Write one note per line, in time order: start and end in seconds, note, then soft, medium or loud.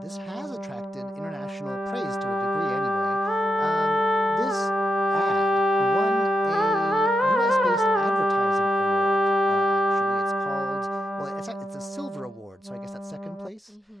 0.00 12.40 G3 soft
1.62 3.31 G4 medium
3.29 4.45 A4 medium
4.45 4.54 A4 medium
4.53 6.56 G4 medium
6.55 6.75 A4 medium
6.74 6.94 G4 medium
6.92 7.09 A4 medium
7.07 7.23 A#4 medium
7.22 7.38 C5 medium
7.37 7.51 A#4 medium
7.49 7.65 C5 medium
7.63 7.77 A#4 medium
7.78 7.98 A4 medium
7.97 11.58 G4 medium
12.57 13.48 G3 soft